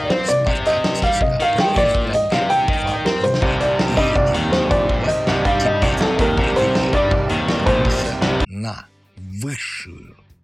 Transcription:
0.04 upright piano D5
0.10 distorted electric guitar C4, upright piano C5, snare
0.28 distorted electric guitar C3, upright piano D5, closed hi-hat
0.47 distorted electric guitar C3, kick
0.65 upright piano D#5, closed hi-hat
0.84 snare
1.02 distorted electric guitar G3, upright piano F5, kick, closed hi-hat
1.21 distorted electric guitar C3, upright piano D#5, kick
1.40 distorted electric guitar D#3, upright piano F5, closed hi-hat
1.58 upright piano G5, snare
1.76 distorted electric guitar A#2, upright piano D5, kick, snare, closed hi-hat
1.94 kick
2.13 upright piano D#5, muted distorted electric guitar stroke, closed hi-hat
2.32 distorted electric guitar C3, upright piano F5, snare
2.50 upright piano G5, closed hi-hat
2.68 distorted electric guitar D#3, kick
2.87 closed hi-hat
3.05 distorted electric guitar C4, upright piano A#4, snare
3.23 distorted electric guitar C3, upright piano C5, closed hi-hat
3.34 snare
3.41 grand piano C2, overdriven electric guitar C3 D#3 G3 C4 G4, distorted electric guitar C3, kick
3.60 upright piano D5, closed hi-hat
3.79 snare
3.97 grand piano G2, overdriven electric guitar C3 D#3 G3 C4 G4, distorted electric guitar G3, upright piano D#5, kick, closed hi-hat
4.15 grand piano C2, distorted electric guitar C3, upright piano D5, kick
4.34 grand piano D#2, distorted electric guitar D#3, closed hi-hat
4.52 upright piano C5, snare
4.70 grand piano A#1, distorted electric guitar A#2, upright piano D5, kick, closed hi-hat
4.89 overdriven electric guitar C3 D#3 G3 C4 G4, kick
5.07 grand piano C2, upright piano D#5, muted distorted electric guitar stroke, closed hi-hat
5.27 grand piano C2, distorted electric guitar C3, snare
5.44 grand piano G2, overdriven electric guitar C3 D#3 G3 C4 G4, distorted electric guitar G3, upright piano F5, kick, closed hi-hat
5.65 upright piano D#5
5.82 grand piano C2, distorted electric guitar C3, kick, closed hi-hat
6.01 upright piano A4, snare
6.19 grand piano D#2, distorted electric guitar D#3, upright piano A#4, kick, snare, closed hi-hat
6.37 grand piano C2, overdriven electric guitar C3 D#3 G3 C4 G4, distorted electric guitar C3, kick
6.56 upright piano C5, closed hi-hat
6.75 snare
6.93 grand piano G2, overdriven electric guitar C3 D#3 G3 C4 G4, distorted electric guitar G3, upright piano D5, kick, closed hi-hat
7.11 grand piano C2, distorted electric guitar C3, kick
7.29 grand piano D#2, distorted electric guitar D#3, closed hi-hat
7.49 snare
7.66 grand piano A#1, distorted electric guitar A#2, upright piano C5, kick, closed hi-hat
7.85 overdriven electric guitar C3 D#3 G3 C4 G4, kick
8.03 grand piano C2, muted distorted electric guitar stroke, closed hi-hat
8.21 grand piano C2, distorted electric guitar C3, snare
8.40 grand piano G2, distorted electric guitar G3, overdriven electric guitar C4 G4, kick, closed hi-hat

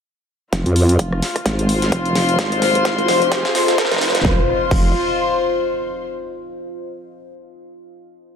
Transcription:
0.53 wobble bass F1, ambient pad F4 C5 F5, string section F4, kick, snare, closed hi-hat, riser
0.66 wobble bass F2, closed hi-hat
0.76 open hi-hat
0.89 closed hi-hat
0.99 wobble bass F1, kick, closed hi-hat
1.12 cross-stick
1.22 snare, open hi-hat
1.31 string section C5
1.36 kick, cross-stick, closed hi-hat
1.46 wobble bass G#1, kick, snare, closed hi-hat
1.59 closed hi-hat
1.65 string section C6
1.69 open hi-hat
1.82 snare, closed hi-hat
1.92 wobble bass F1, kick, closed hi-hat
2.06 closed hi-hat
2.15 wobble bass F1, snare, open hi-hat
2.29 closed hi-hat
2.39 wobble bass G#1, ambient pad D#5, kick, snare, closed hi-hat
2.52 closed hi-hat
2.62 snare, open hi-hat
2.75 wobble bass G#1, closed hi-hat
2.85 kick, snare, closed hi-hat
2.98 closed hi-hat
3.08 wobble bass F1, snare, open hi-hat
3.22 closed hi-hat
3.32 kick, snare, closed hi-hat
3.45 snare, closed hi-hat
3.55 snare, open hi-hat
3.68 snare, closed hi-hat
3.78 kick, snare, closed hi-hat
3.85 snare
3.92 wobble bass F1, snare, closed hi-hat
3.96 snare
4.01 snare, open hi-hat
4.08 snare
4.15 wobble bass F#1, snare, closed hi-hat
4.20 snare
4.25 wobble bass F1, string section F4, kick, snare, impact
4.33 string section C5
4.40 string section C6
4.71 wobble bass F1, kick, crash

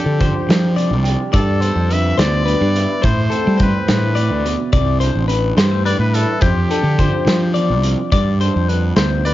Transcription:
Already playing: clean electric guitar F2 D4 A4, trumpet G4
0.06 fingered electric bass D3
0.19 clean electric guitar F3 C5, kick, closed hi-hat
0.49 fingered electric bass F3, clean electric guitar G3, snare, closed hi-hat
0.76 clean electric guitar C3 D5, closed hi-hat
0.91 fingered electric bass C2
1.04 clean electric guitar G4, closed hi-hat
1.32 clean electric guitar G2 D5, fingered electric bass G2, trumpet A4, kick, closed hi-hat
1.60 clean electric guitar B3 C5, closed hi-hat
1.76 fingered electric bass F2, clean electric guitar D4
1.89 clean electric guitar D3 B4, trumpet E5, closed hi-hat
2.18 fingered electric bass D2, clean electric guitar B3 C5, trumpet D5, snare, closed hi-hat
2.46 clean electric guitar G2 B4, closed hi-hat
2.61 fingered electric bass G2
2.76 clean electric guitar E4, closed hi-hat
3.02 fingered electric bass A2, clean electric guitar A2 C5, trumpet C5, kick, closed hi-hat
3.30 clean electric guitar C4 A4, closed hi-hat
3.47 fingered electric bass G3
3.57 clean electric guitar E3 C5, kick, closed hi-hat
3.62 trumpet B4
3.87 clean electric guitar G2, fingered electric bass A2, trumpet B4, snare, closed hi-hat
4.15 clean electric guitar A2 D5, closed hi-hat
4.30 fingered electric bass D2
4.45 clean electric guitar B2, closed hi-hat
4.73 fingered electric bass C2, clean electric guitar C3 D5, kick, closed hi-hat
5.00 clean electric guitar D4 C5, closed hi-hat
5.15 fingered electric bass A1
5.28 clean electric guitar E3 B4, closed hi-hat
5.57 fingered electric bass G2, clean electric guitar G3 C5, snare, closed hi-hat
5.71 clean electric guitar A3
5.86 clean electric guitar G2 B4, trumpet D5, closed hi-hat
5.99 fingered electric bass A2, trumpet B4
6.14 clean electric guitar E4, trumpet A4, closed hi-hat
6.41 clean electric guitar F2 C5, fingered electric bass F2, trumpet G4, kick, closed hi-hat
6.69 clean electric guitar D4 A4, closed hi-hat
6.83 fingered electric bass D3
6.98 clean electric guitar F3 C5, kick, closed hi-hat
7.27 fingered electric bass F3, snare, closed hi-hat
7.54 clean electric guitar E2 D5, closed hi-hat
7.70 fingered electric bass C2
7.83 clean electric guitar F2, closed hi-hat
8.12 fingered electric bass G2, clean electric guitar G2 D5, kick, closed hi-hat
8.41 clean electric guitar D4 C5, closed hi-hat
8.56 fingered electric bass F2
8.68 clean electric guitar D3 B4, closed hi-hat
8.96 fingered electric bass D2, clean electric guitar B3 C5, snare, closed hi-hat
9.25 clean electric guitar G2 B4, trumpet D5, closed hi-hat

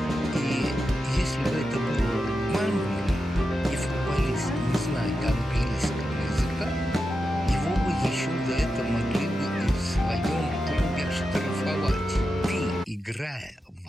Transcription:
Already playing: picked electric bass D#2, distorted electric guitar D#3 A#3 D#4, tonewheel organ A#3 D#4 D#5, electric slide guitar C5
0.09 snare
0.23 snare
0.33 picked electric bass A#2, distorted electric guitar A#3 F4 A#4, tonewheel organ A#3 E4 C5, snare
0.50 snare
0.58 picked electric bass C2, distorted electric guitar C3 G3 C4, tonewheel organ A3 B3
0.62 tonewheel organ C4 D4, snare
0.68 tonewheel organ E4 F4
0.75 tonewheel organ G4 A4, snare
0.80 tonewheel organ B4 C5
0.87 distorted electric guitar C3 G3, picked electric bass C3, tonewheel organ E4 A#4 C5 D5, kick, crash
0.91 distorted electric guitar C4
1.16 kick
1.44 picked electric bass A#2, electric slide guitar C5, snare, open hi-hat
1.58 electric slide guitar A#4
1.71 distorted electric guitar C3 G3 C4, electric slide guitar G4, snare
1.87 electric slide guitar C5
1.98 picked electric bass A2, electric slide guitar A#4, kick, open hi-hat
2.13 electric slide guitar G4
2.28 electric slide guitar G4
2.53 picked electric bass G2, snare, open hi-hat
3.06 distorted electric guitar F2 C3 F3, picked electric bass F2, tonewheel organ F3 D#4 A4, kick, open hi-hat
3.36 electric slide guitar G4, kick
3.51 electric slide guitar C5
3.63 picked electric bass C2, snare, open hi-hat
3.89 distorted electric guitar F2 C3 F3
4.06 electric slide guitar G4
4.18 picked electric bass A1, kick, open hi-hat
4.34 electric slide guitar D#4
4.46 electric slide guitar D#4
4.73 picked electric bass A#1, snare, open hi-hat
5.27 picked electric bass C2, distorted electric guitar C3 G3 C4, tonewheel organ E3 C4 A#4, kick, open hi-hat
5.56 kick
5.82 picked electric bass D2, snare, open hi-hat
6.10 distorted electric guitar C3 G3 C4
6.38 picked electric bass E2, kick, open hi-hat
6.68 electric slide guitar E5
6.93 picked electric bass F2, electric slide guitar A5, snare, open hi-hat
7.10 electric slide guitar G5
7.48 picked electric bass G2, distorted electric guitar C3 G3 C4, tonewheel organ E3 A#3 C4, kick, open hi-hat
7.65 electric slide guitar G5
7.76 kick
8.03 picked electric bass C3, electric slide guitar E5, snare, open hi-hat
8.30 distorted electric guitar C3 G3 C4
8.59 picked electric bass A#2, kick, open hi-hat
9.13 picked electric bass G2, snare, open hi-hat
9.66 distorted electric guitar F2 C3 F3, picked electric bass F2, kick, open hi-hat
9.71 tonewheel organ F3 D#4 A4
9.96 electric slide guitar G5, kick
10.12 electric slide guitar F5
10.23 picked electric bass D#2, electric slide guitar G5, snare, open hi-hat
10.39 electric slide guitar F#5
10.49 distorted electric guitar F2 C3 F3, electric slide guitar F5
10.67 electric slide guitar D#5
10.78 picked electric bass F2, electric slide guitar F5, kick, open hi-hat
10.94 electric slide guitar D#5
11.07 electric slide guitar C5
11.20 electric slide guitar D#5
11.33 picked electric bass G2, electric slide guitar C5, snare, open hi-hat
11.47 electric slide guitar G4
11.61 electric slide guitar C5
11.74 electric slide guitar G4
11.86 distorted electric guitar F#2 C#3, picked electric bass F#2, tonewheel organ D#4 F#4 A4, electric slide guitar A4, kick, open hi-hat
11.91 distorted electric guitar F#3
12.15 kick
12.43 picked electric bass F2, snare, open hi-hat
12.69 distorted electric guitar F#2 C#3 F#3

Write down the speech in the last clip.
И если бы это было в Англии, и футболист не знает английского языка, его бы еще за это могли бы и в своем клубе оштрафовать ты, играя в